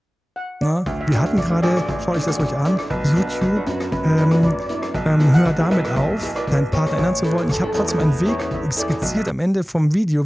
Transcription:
0.36 steel pan F#5
0.61 steel pan D5
0.86 grand piano D2, kick, closed hi-hat
1.01 steel pan E5
1.12 nylon-string guitar A3 D4 F#4, closed hi-hat
1.26 closed hi-hat
1.37 steel pan D5, kick, cross-stick, closed hi-hat
1.50 nylon-string guitar A3 D4 F#4
1.62 grand piano A1, nylon-string guitar A3 D4 F#4, steel pan D5, closed hi-hat
1.71 steel pan D5
1.76 steel pan D5, cross-stick, closed hi-hat
1.86 grand piano A1, steel pan D5, kick, closed hi-hat
1.93 steel pan D5
2.02 steel pan D5
2.08 steel pan D5
2.14 nylon-string guitar A3 D4 E4, steel pan D5, closed hi-hat
2.23 nylon-string guitar A3, steel pan D5
2.28 nylon-string guitar D4 F#4, steel pan D5, cross-stick, closed hi-hat
2.38 steel pan D5, kick, closed hi-hat
2.46 steel pan D5
2.54 steel pan D5
2.61 nylon-string guitar A3, steel pan D5, closed hi-hat
2.65 nylon-string guitar D4 E4, steel pan D5
2.76 steel pan D5, cross-stick, closed hi-hat
2.90 grand piano B1, steel pan B4, kick, closed hi-hat
2.98 steel pan B4
3.05 steel pan B4
3.13 nylon-string guitar B3 D4, steel pan B4, closed hi-hat
3.17 nylon-string guitar F#4, steel pan B4
3.28 steel pan B4, closed hi-hat
3.35 steel pan B4
3.41 steel pan B4, kick, cross-stick, closed hi-hat
3.50 steel pan B4
3.55 nylon-string guitar B3 D4 F#4
3.67 grand piano F#2, nylon-string guitar B3 D4 F#4, closed hi-hat
3.80 cross-stick, closed hi-hat
3.92 grand piano F#2, steel pan B4, kick, closed hi-hat
4.00 steel pan B4
4.07 steel pan B4
4.15 nylon-string guitar B3 D4, steel pan B4, closed hi-hat
4.19 nylon-string guitar E4, steel pan B4
4.30 nylon-string guitar B3 D4 F#4, steel pan B4, cross-stick, closed hi-hat
4.43 steel pan D5, kick, closed hi-hat
4.52 steel pan D5
4.60 steel pan D5
4.67 nylon-string guitar B3 D4 E4, steel pan D5, closed hi-hat
4.74 steel pan D5
4.82 steel pan D5, cross-stick, closed hi-hat
4.94 grand piano B1, steel pan E5, kick, closed hi-hat
5.19 nylon-string guitar B3 E4 G#4, closed hi-hat
5.34 steel pan F#5, closed hi-hat
5.46 kick, cross-stick, closed hi-hat
5.58 nylon-string guitar B3 E4 G#4
5.69 grand piano B1, nylon-string guitar B3 E4 B4, steel pan E5, closed hi-hat
5.80 steel pan E5
5.84 steel pan E5, cross-stick, closed hi-hat
5.95 grand piano B1, steel pan E5, kick, closed hi-hat
6.03 steel pan E5
6.10 steel pan E5
6.18 nylon-string guitar B3, steel pan E5
6.22 nylon-string guitar E4 G#4, steel pan E5, closed hi-hat
6.35 nylon-string guitar B3 E4 B4, steel pan D5, cross-stick, closed hi-hat
6.47 kick, closed hi-hat
6.72 nylon-string guitar B3 E4 G#4, steel pan C#5, closed hi-hat
6.81 steel pan C#5
6.86 steel pan C#5, cross-stick, closed hi-hat
6.96 grand piano A1, steel pan C#5, kick, closed hi-hat
7.05 steel pan C#5
7.12 steel pan C#5
7.23 nylon-string guitar C#4 E4 A4, steel pan B4, closed hi-hat
7.38 closed hi-hat
7.49 steel pan A4, kick, cross-stick, closed hi-hat
7.59 nylon-string guitar C#4 E4, steel pan A4
7.63 nylon-string guitar A4, steel pan A4
7.74 grand piano E2, nylon-string guitar C#4 E4 A4, steel pan A4, closed hi-hat
7.81 steel pan A4
7.88 steel pan A4, cross-stick, closed hi-hat
8.00 grand piano E2, steel pan B4, kick, closed hi-hat
8.25 nylon-string guitar C#4 E4 G4, steel pan C#5, closed hi-hat
8.38 nylon-string guitar C#4 E4 A4, cross-stick, closed hi-hat
8.51 steel pan E5, kick, closed hi-hat
8.76 nylon-string guitar C#4 E4 A4, steel pan D5, closed hi-hat
8.90 cross-stick, closed hi-hat
9.02 grand piano B1, kick, closed hi-hat
9.17 steel pan E5
9.27 nylon-string guitar B3, closed hi-hat

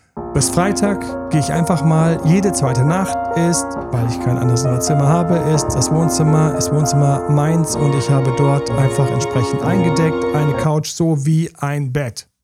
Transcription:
0.17 grand piano A#1
0.40 grand piano F2
0.62 grand piano F4
0.86 grand piano A#4
1.09 grand piano C#5
1.33 grand piano F5
1.55 grand piano A#4
1.77 grand piano C#4
1.98 grand piano A#1
2.21 grand piano F2
2.44 grand piano F4
2.66 grand piano A#4
2.88 grand piano C#5
3.08 grand piano F5
3.31 grand piano A#4
3.53 grand piano C#4
3.76 grand piano A#1
3.98 grand piano F2
4.20 grand piano F4
4.44 grand piano A4
4.65 grand piano D#5
4.87 grand piano F5
5.09 grand piano A4
5.31 grand piano D#4
5.54 grand piano A#1
5.78 grand piano F2
6.02 grand piano F4
6.27 grand piano A4
6.54 clarinet F4, grand piano D#5
6.83 grand piano F5
7.14 grand piano A4
7.45 grand piano D#4
7.73 double bass section A#1, grand piano A#1, cello section A#2, viola section F4, clarinet A#4, violin section A#5 C#6
8.07 grand piano C#4
8.22 viola section F4, violin section A#5 C#6
8.39 grand piano A#4
8.69 double bass section A#1, cello section A#2, viola section F4, clarinet G#4, grand piano C#5, violin section A#5 C#6
9.02 grand piano F4
9.17 viola section F4, violin section A#5 C#6
9.33 grand piano C#4
9.62 double bass section A#1, grand piano F2, cello section A#2, viola section F4, clarinet A#4, violin section A#5 C#6
9.94 grand piano C#4
10.09 viola section F4, violin section A#5 C#6
10.23 grand piano A#4
10.54 double bass section A#1, cello section A#2, viola section F4, clarinet C5, grand piano C#5, violin section A#5 C#6

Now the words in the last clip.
bis Freitag gehe ich einfach mal, jede zweite Nacht ist, weil ich kein anderes Zimmer habe, ist das Wohnzimmer, ist Wohnzimmer meins und ich habe dort einfach entsprechend eingedeckt, eine Couch sowie ein Bett.